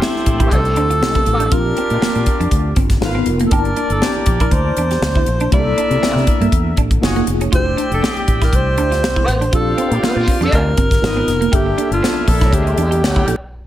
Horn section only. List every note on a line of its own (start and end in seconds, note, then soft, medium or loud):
0.00 1.23 C4 medium
0.00 1.23 G4 medium
0.00 1.23 A4 medium
0.00 1.23 C5 medium
1.51 2.74 D4 medium
1.51 2.74 F4 medium
1.51 2.74 G4 medium
1.51 2.74 D5 medium
3.02 3.26 F4 medium
3.02 3.26 B4 medium
3.02 3.26 F5 medium
3.51 5.23 D4 medium
3.51 5.23 A#4 medium
3.51 5.23 D5 medium
5.52 6.75 E4 medium
5.52 6.75 A#4 medium
5.52 6.75 E5 medium
7.02 7.27 F#4 medium
7.02 7.27 C#5 medium
7.02 7.27 D#5 medium
7.02 7.27 F#5 medium
7.53 9.24 G4 medium
7.53 9.24 D5 medium
7.53 9.24 E5 medium
7.53 9.24 G5 medium
9.53 10.75 F4 medium
9.53 10.75 C5 medium
9.53 10.75 D5 medium
9.53 10.75 F5 medium
11.03 11.27 D#4 medium
11.03 11.27 B4 medium
11.03 11.27 D#5 medium
11.53 13.24 D4 medium
11.53 13.24 E4 medium
11.53 13.24 A#4 medium
11.53 13.24 E5 medium